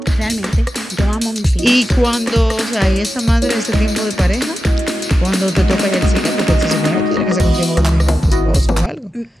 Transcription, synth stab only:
0.07 0.97 B3 medium
0.07 0.97 E4 medium
0.07 0.97 F#4 medium
0.99 1.12 B3 medium
0.99 1.12 E4 medium
0.99 1.11 F#4 medium
0.99 1.12 D#5 loud
1.59 1.66 B3 medium
1.59 1.66 E4 medium
1.59 1.66 F#4 medium
1.59 1.66 D#5 medium
1.90 2.80 A3 medium
1.90 2.80 E4 medium
1.90 2.80 F#4 medium
1.90 2.80 C#5 medium
2.82 2.95 A3 medium
2.82 2.95 E4 medium
2.82 2.95 F#4 medium
2.82 2.95 C#5 loud
3.42 3.49 A3 medium
3.42 3.49 E4 medium
3.42 3.49 F#4 medium
3.42 3.49 C#5 medium
3.73 4.63 G#3 medium
3.73 4.63 E4 medium
3.73 4.63 F#4 medium
3.73 4.63 D#5 medium
4.65 5.55 G#3 medium
4.65 5.55 E4 medium
4.65 5.55 F#4 medium
4.65 5.55 D#5 medium
5.56 6.01 G#3 medium
5.56 6.01 D#4 medium
5.56 6.01 F#4 medium
5.56 6.01 D#5 medium
6.02 6.47 G#3 medium
6.02 6.47 D#4 medium
6.02 6.47 F#4 medium
6.02 6.47 D#5 loud
6.48 6.70 G#3 medium
6.48 6.70 D#4 medium
6.48 6.70 F#4 medium
6.48 6.70 D#5 loud
6.71 6.93 G#3 medium
6.71 6.93 D#4 medium
6.71 6.93 F#4 medium
6.71 6.93 D#5 loud
6.94 7.16 G#3 medium
6.94 7.16 D#4 medium
6.94 7.16 F#4 medium
6.94 7.16 D#5 loud
7.17 7.38 G#3 medium
7.17 7.38 D#4 medium
7.17 7.38 F#4 medium
7.17 7.38 D#5 medium
7.40 8.29 B3 medium
7.40 8.29 E4 medium
7.40 8.29 F#4 medium
7.40 8.29 D#5 loud
8.31 8.44 B3 loud
8.31 8.44 E4 medium
8.31 8.44 F#4 medium
8.31 8.44 D#5 loud

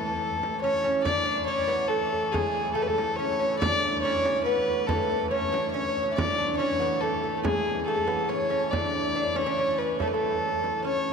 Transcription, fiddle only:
0.00 0.58 A4 medium
0.61 1.01 C#5 loud
1.04 1.44 D5 medium
1.46 1.89 C#5 medium
1.88 2.33 A4 medium
2.32 2.73 G#4 medium
2.74 2.84 A4 medium
2.82 2.89 B4 medium
2.87 3.18 A4 medium
3.16 3.59 C#5 medium
3.59 4.00 D5 loud
4.02 4.42 C#5 medium
4.44 4.89 B4 medium
4.87 5.29 A4 medium
5.30 5.70 C#5 medium
5.71 6.12 C#5 medium
6.15 6.55 D5 medium
6.57 7.02 C#5 medium
7.01 7.43 A4 medium
7.44 7.84 G#4 medium
7.86 8.30 A4 medium
8.29 8.72 C#5 medium
8.71 9.37 D5 medium
9.36 9.80 C#5 medium
9.78 10.00 B4 medium
10.01 10.09 A4 medium
10.08 10.15 B4 medium
10.13 10.84 A4 medium
10.84 11.12 C#5 medium

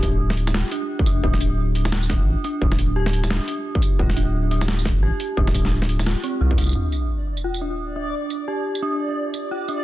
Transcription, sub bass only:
0.00 0.64 D1 loud
1.06 1.22 F1 medium
1.24 2.21 D1 loud
2.20 2.36 A1 medium
2.62 3.39 D1 loud
3.99 4.97 D1 loud
4.96 5.11 A1 medium
5.37 6.15 D1 loud
6.41 6.57 C2 loud
6.58 6.74 C2 medium

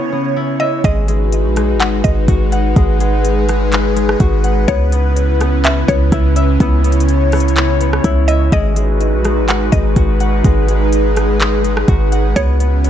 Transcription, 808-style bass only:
0.84 1.46 G#1 loud
1.44 1.76 A#1 loud
1.74 2.03 G#1 loud
2.05 2.27 G#1 loud
2.28 2.74 G#1 loud
2.76 4.16 G#1 loud
4.20 4.66 G#1 loud
4.68 5.84 C#2 loud
5.89 6.11 C#2 loud
6.12 6.58 C#2 loud
6.60 8.00 C#2 loud
8.04 8.50 C#2 loud
8.52 9.14 G#1 loud
9.12 9.44 A#1 loud
9.42 9.71 G#1 loud
9.73 9.96 G#1 loud
9.96 10.42 G#1 loud
10.45 11.84 G#1 loud
11.88 12.34 G#1 loud
12.36 12.89 C#2 loud

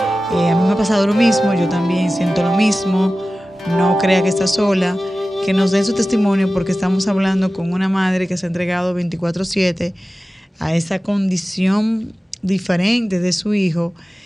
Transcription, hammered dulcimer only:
0.00 0.57 A3 medium
0.00 3.87 C4 medium
0.00 3.16 D4 medium
0.29 0.63 G3 medium
0.57 3.63 A3 medium
1.11 2.19 C3 medium
1.69 2.19 E3 medium
2.13 7.33 D3 medium
2.30 3.70 G3 medium
3.64 8.07 A3 soft
3.73 8.48 G3 medium

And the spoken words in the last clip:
eh, a mí me ha pasado lo mismo, yo también siento lo mismo, no crea que está sola que nos den su testimonio porque estamos hablando con una madre que se ha entregado 24/7 a esa condición diferente de su hijo